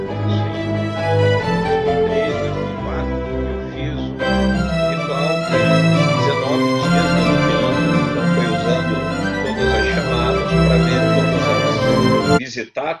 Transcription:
0.07 double bass section G#1, cello section G#2, viola section E4, violin section E4 G#4 D5
0.31 violin section E4 D5
0.51 double bass section G#1, cello section G#2, violin section E4 D5 E5
0.74 violin section E4 D5 E5
0.96 double bass section G#1, cello section G#2, violin section E4 D5 G#5, viola section B4
1.19 violin section E4 D5 B5
1.40 double bass section F1, cello section F2, violin section F4 D5 A5, viola section A4
1.64 violin section F4 D5 G5
1.84 double bass section F1, cello section F2, violin section F4 D5 F5
2.08 violin section F4 D5 E5
2.29 double bass section G1, cello section G2, viola section F4, violin section F4 B4 D5
2.54 violin section F4 B4
2.75 double bass section C2, cello section C3, viola section E4, violin section E4 G4 B4
3.01 violin section E4 G4
3.24 double bass section C2, cello section C3, violin section E4 G4 C5
3.49 violin section E4 G4
3.72 double bass section C2, cello section C3, violin section E4 G4
3.97 violin section E4 G4
4.19 double bass section C2, cello section G3, viola section E4 C5, violin section G5 G6
4.53 cello section F3, violin section F5 F6
4.64 cello section E3, violin section E5 E6
4.97 cello section D3, violin section D5 D6
5.08 cello section E3, violin section E5 E6
5.41 cello section F3, violin section F5 F6
5.51 double bass section A1, cello section E3, viola section E4 C5, violin section E5 E6
5.95 cello section D3, violin section D5 D6
6.17 cello section B2, violin section B4 B5
6.32 violin section D6
6.39 cello section C3, violin section C5 C6
6.82 double bass section F1, cello section F3, viola section D4 C5, violin section F5 F6
7.15 cello section E3, violin section E5 E6
7.26 cello section D3, viola section D4 C5, violin section D5 D6
7.60 cello section C3, violin section C5 C6
7.71 double bass section F#1, cello section E3, viola section D4 C5, violin section E5 E6
7.94 cello section D3, violin section D5 D6
8.16 double bass section G1, cello section F3, viola section C4 C5, violin section F5 F6
8.63 cello section E3, viola section C4 C5, violin section E5 E6
9.09 cello section F3, viola section D4 B4, violin section F5 F6
9.22 cello section G3, violin section G5 G6
9.33 cello section B3, violin section B5 B6
9.45 cello section A3, violin section A5 A6
9.55 double bass section C2, cello section G3, viola section G4 C5, violin section G5 G6
9.68 viola section E4 E5
9.79 viola section G4 C5
9.90 cello section F3, viola section E4 E5, violin section F5 F6
10.00 double bass section C2, cello section E3, viola section G4 C5, violin section E5 E6
10.13 viola section E4 E5
10.23 viola section G4 C5
10.34 cello section D3, viola section E4 E5, violin section D5 D6
10.45 double bass section C2, cello section E3, viola section G4 C5, violin section E5 E6
10.57 viola section E4 E5
10.68 viola section G4 C5
10.80 cello section F3, viola section E4 E5, violin section F5 F6
10.89 double bass section A1, cello section E3, viola section C4 C5, violin section E5 E6
11.01 viola section E4 A4
11.13 viola section C4 C5
11.24 viola section E4 A4
11.34 double bass section A1, cello section D3, viola section C4 C5, violin section D5 D6
11.45 viola section E4 A4
11.56 viola section C4 C5
11.67 viola section E4 A4
11.78 double bass section A1, cello section C3, viola section C4 C5, violin section C5 C6
11.89 viola section E4 A4
12.00 viola section C4 C5
12.11 viola section E4 A4
12.21 double bass section F1, cello section F3, viola section D4 A4, violin section F5 F6

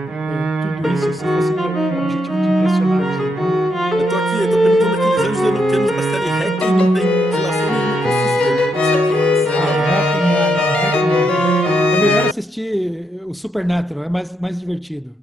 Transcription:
Already playing: cello C#3
0.11 cello D#3
0.84 cello C#3, viola A#4
1.02 viola G#4
1.20 cello D#3, viola F#4
1.56 cello F3, viola F4
1.75 viola D#4
1.93 viola C#4
2.29 cello F#3, viola D#4
2.65 viola F4
2.83 viola F#4
3.01 cello C#3, viola A#4
3.19 viola G#4
3.37 cello D#3, viola F#4
3.73 cello F3, viola F4
3.92 viola A4
4.09 viola A#4
4.45 viola A4
4.81 viola A#4
4.99 viola C5
5.17 cello C#3, viola A#4
5.35 viola F#4
5.53 cello C3, viola G#4
5.89 cello C#3, viola A#4
6.25 cello D#3
6.43 cello F3
6.61 cello F#3, viola F#4, violin D#5
6.79 violin C#5
6.97 cello F3, viola G#4, violin B4
7.33 cello D#3, violin A#4, viola A#4
7.51 violin G#4
7.68 cello C#3, violin F#4
8.04 cello B2, violin G#4, viola B4
8.40 cello C#3, violin A#4
8.57 violin B4
8.75 cello D#3, viola F#4, violin D#5
8.94 violin C#5
9.12 cello D#3, viola G#4, violin B4
9.48 cello D3, viola A#4, violin A#4
9.67 violin D5
9.85 violin D#5
10.21 cello F3, violin D5
10.57 cello D3, violin D#5
10.75 violin F5
10.93 cello D#3, viola F#4, violin D#5
11.11 violin B4
11.29 cello F3, viola F4, violin C#5
11.65 cello D#3, viola F#4, violin D#5
12.01 cello C#3, viola G#4
12.20 viola A#4

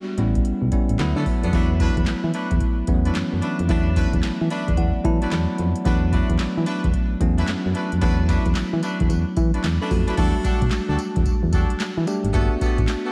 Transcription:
Already playing: tine electric piano G3 B3 D4 F#4
0.18 fm bass A1, tine electric piano G3 B3 C#4 E4, closed hi-hat
0.35 kick, closed hi-hat
0.45 closed hi-hat
0.62 fm bass B1
0.72 tine electric piano G3 B3 C#4 E4, kick, closed hi-hat
0.89 fm bass A1, closed hi-hat
0.99 fm bass D2, tine electric piano F#3 A3 B3 E4, snare, clap, closed hi-hat
1.16 fm bass D3, horn section B3 D4 F#4 A4
1.26 kick, open hi-hat
1.43 fm bass F2, horn section B3 D4 F#4 A4, closed hi-hat
1.53 fm bass E2, tine electric piano F#3 A3 B3 E4, horn section D4 E4 F#4 B4, kick, closed hi-hat
1.80 horn section D4 E4 F#4 B4, kick, closed hi-hat
1.97 fm bass E2, kick, closed hi-hat
2.06 fm bass E3, snare, clap, closed hi-hat
2.24 fm bass E3
2.34 horn section D4 E4 F#4 B4, closed hi-hat
2.51 fm bass E2, kick, closed hi-hat
2.60 kick, closed hi-hat
2.87 fm bass E2, tine electric piano E3 A3 B3 C#4, kick, closed hi-hat
2.94 tine electric piano F#3
3.05 horn section D4 E4 F#4 B4, closed hi-hat
3.15 fm bass F#2, snare, clap, closed hi-hat
3.33 fm bass F#2
3.41 horn section D4 E4 F#4 B4, closed hi-hat
3.59 fm bass F2, closed hi-hat
3.69 fm bass E2, tine electric piano F#3 A3 B3 E4, horn section D4 E4 F#4 B4, kick, closed hi-hat
3.95 horn section D4 E4 F#4 B4, kick, closed hi-hat
4.13 fm bass E2, kick, closed hi-hat
4.23 fm bass E3, snare, clap, closed hi-hat
4.41 fm bass E3
4.49 horn section D4 E4 F#4 B4, tine electric piano D5, closed hi-hat
4.68 fm bass E2, kick, closed hi-hat
4.77 fm bass E2, tine electric piano F#5, kick, closed hi-hat
5.04 fm bass E3, tine electric piano F#3 A3 B3 E4 A5, kick, closed hi-hat
5.21 horn section D4 E4 F#4 B4, closed hi-hat
5.31 fm bass E2, tine electric piano B5, snare, clap, closed hi-hat
5.58 fm bass F2, closed hi-hat
5.76 closed hi-hat
5.85 fm bass E2, tine electric piano F#3 A3 B3 D4, horn section D4 E4 F#4 B4, kick, closed hi-hat
6.12 horn section D4 E4 F#4 B4, kick, closed hi-hat
6.29 fm bass E2, kick, closed hi-hat
6.39 fm bass E3, snare, clap, closed hi-hat
6.57 fm bass E3
6.66 horn section D4 E4 F#4 B4, closed hi-hat
6.84 fm bass E2, kick, closed hi-hat
6.94 kick, closed hi-hat
7.20 fm bass E2, tine electric piano F#3 A3 B3 C#4, kick, closed hi-hat
7.38 horn section D4 E4 F#4 B4, closed hi-hat
7.47 fm bass F#2, snare, clap, closed hi-hat
7.66 fm bass F#2
7.74 horn section D4 E4 F#4 B4, closed hi-hat
7.92 fm bass F2, closed hi-hat
8.01 fm bass E2, tine electric piano F#3 A3 B3 E4, horn section D4 E4 F#4 B4, kick, closed hi-hat
8.28 horn section D4 E4 F#4 B4, kick, snare, closed hi-hat, tambourine
8.46 fm bass E2, kick, closed hi-hat
8.55 fm bass E3, snare, clap, closed hi-hat, tambourine
8.73 fm bass E3
8.82 horn section D4 E4 F#4 B4, closed hi-hat, tambourine
9.00 fm bass E2, kick, closed hi-hat
9.09 fm bass E2, closed hi-hat, tambourine
9.36 fm bass E3, kick, closed hi-hat, tambourine
9.54 horn section D4 E4 F#4 B4, closed hi-hat
9.64 fm bass E2, snare, clap, closed hi-hat, tambourine
9.81 tine electric piano C#4 A4, horn section D4 E4 F#4 B4
9.91 fm bass F2, tine electric piano A3 F#4, kick, open hi-hat, tambourine
10.07 tine electric piano F#3 D4, horn section D4 E4 F#4 B4, closed hi-hat
10.17 fm bass E2, tine electric piano G3 A3 D4 F#4, horn section D4 F#4 G4 A4, kick, closed hi-hat, crash
10.44 horn section D4 F#4 G4 A4, kick, closed hi-hat, tambourine
10.62 fm bass B1, kick, closed hi-hat
10.71 snare, clap, closed hi-hat, tambourine
10.89 fm bass D2, horn section D4 F#4 G4 A4
10.99 closed hi-hat, tambourine
11.16 fm bass E2, kick, closed hi-hat
11.26 fm bass E2, kick, closed hi-hat, tambourine
11.43 fm bass E2
11.52 horn section D4 F#4 G4 A4, kick, closed hi-hat, tambourine
11.70 closed hi-hat
11.80 snare, clap, closed hi-hat, tambourine
11.97 fm bass E3
12.07 tine electric piano G3 A3 D4 G4, closed hi-hat, tambourine
12.24 fm bass G#1, closed hi-hat
12.33 fm bass G1, tine electric piano A3 A#3 D4 F#4, horn section B3 F#4 G4 A4, kick, closed hi-hat
12.41 tine electric piano B3
12.61 horn section B3 F#4 G4 A4, kick, closed hi-hat, tambourine
12.78 fm bass A1, kick, closed hi-hat
12.88 snare, clap, closed hi-hat, tambourine
13.05 horn section B3 F#4 G4 A4

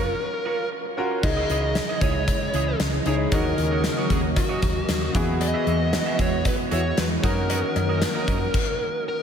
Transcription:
Already playing: fingered electric bass F#1, grand piano C#4 F4 F#4 A#4, clean electric guitar F4, lead electric guitar A#4
0.06 muted clean electric guitar stroke
0.19 muted clean electric guitar stroke
0.33 muted clean electric guitar stroke
0.45 clean electric guitar F4 A#4 C#5
0.59 muted clean electric guitar stroke
0.71 muted clean electric guitar stroke
0.85 muted clean electric guitar stroke
0.97 grand piano C#4 F4 F#4 A#4
1.11 muted clean electric guitar stroke
1.23 fingered electric bass C#2, string machine C#3 E3 G#3 D#5, grand piano C#3 C#4 D#4 E4 G#4, lead electric guitar D#5, muted clean electric guitar stroke, kick, crash, cowbell
1.37 clean electric guitar E4 G#4 D#5
1.49 fingered electric bass C#2, clean electric guitar E4 G#4 D#5, closed hi-hat
1.64 muted clean electric guitar stroke
1.75 muted clean electric guitar stroke, snare, closed hi-hat, cowbell
1.89 clean electric guitar E4 G#4 D#5
2.01 fingered electric bass C#2, clean electric guitar E4 G#4 D#5, lead electric guitar C#5, kick, closed hi-hat
2.15 muted clean electric guitar stroke
2.28 kick, closed hi-hat, cowbell
2.41 muted clean electric guitar stroke
2.54 fingered electric bass C#2, clean electric guitar E4 G#4 D#5, closed hi-hat
2.68 muted clean electric guitar stroke
2.80 fingered electric bass C#2, muted clean electric guitar stroke, snare, closed hi-hat, cowbell
2.94 muted clean electric guitar stroke
3.05 fingered electric bass C#2, grand piano C#4 D#4 E4 G#4, clean electric guitar E4 G#4 D#5, lead electric guitar C#5, closed hi-hat
3.19 muted clean electric guitar stroke
3.31 fingered electric bass D#2, grand piano D#3 C#4 D#4 F#4 A#4, string machine F#3 A#3, clean electric guitar F#4 C#5 D#5, lead electric guitar A#4, kick, closed hi-hat, cowbell
3.46 muted clean electric guitar stroke
3.58 fingered electric bass D#2, muted clean electric guitar stroke, closed hi-hat
3.71 clean electric guitar F#4 C#5 D#5
3.84 muted clean electric guitar stroke, snare, closed hi-hat, cowbell
3.98 clean electric guitar F#4 C#5 D#5
4.10 fingered electric bass D#2, clean electric guitar F#4 C#5 D#5, lead electric guitar G#4, kick, closed hi-hat
4.23 muted clean electric guitar stroke
4.36 lead electric guitar F#4, muted clean electric guitar stroke, kick, closed hi-hat, cowbell
4.49 clean electric guitar F#4 C#5 D#5
4.62 fingered electric bass D#2, muted clean electric guitar stroke, kick, closed hi-hat
4.75 muted clean electric guitar stroke
4.88 fingered electric bass D#2, muted clean electric guitar stroke, snare, closed hi-hat, cowbell
5.01 muted clean electric guitar stroke
5.14 fingered electric bass E2, string machine E3 G#3 B3 F#4, grand piano E3 B3 E4 F#4 G#4, kick, closed hi-hat
5.28 muted clean electric guitar stroke
5.41 lead electric guitar D#5, muted clean electric guitar stroke, closed hi-hat, cowbell
5.54 clean electric guitar F#4 G#4 E5
5.66 fingered electric bass E2, clean electric guitar F#4 G#4 E5, closed hi-hat
5.79 muted clean electric guitar stroke
5.93 muted clean electric guitar stroke, snare, closed hi-hat, cowbell
6.06 clean electric guitar F#4 G#4 E5
6.18 fingered electric bass E2, clean electric guitar F#4 G#4 E5, lead electric guitar C#5, kick, closed hi-hat
6.32 muted clean electric guitar stroke
6.45 lead electric guitar B4, kick, closed hi-hat, cowbell
6.58 muted clean electric guitar stroke
6.71 fingered electric bass E2, clean electric guitar F#4 G#4 E5, lead electric guitar C#5, closed hi-hat
6.84 muted clean electric guitar stroke
6.97 fingered electric bass E2, lead electric guitar B4, muted clean electric guitar stroke, snare, closed hi-hat, cowbell
7.10 muted clean electric guitar stroke
7.23 fingered electric bass F#2, string machine D#3 A#3 C#4, grand piano C#4 D#4 F#4 A#4, clean electric guitar F#4 A#4 D#5, lead electric guitar A#4, kick, closed hi-hat
7.36 muted clean electric guitar stroke
7.49 clean electric guitar F#4 A#4 D#5, closed hi-hat, cowbell
7.62 muted clean electric guitar stroke
7.76 fingered electric bass F#2, muted clean electric guitar stroke, closed hi-hat, cowbell
7.89 clean electric guitar F#4 A#4 D#5
8.02 muted clean electric guitar stroke, snare, closed hi-hat, tambourine, cowbell
8.15 clean electric guitar F#4 A#4 D#5
8.27 fingered electric bass F#2, clean electric guitar F#4 A#4 D#5, kick, closed hi-hat, cowbell
8.40 muted clean electric guitar stroke
8.54 kick, crash
9.08 lead electric guitar A#4

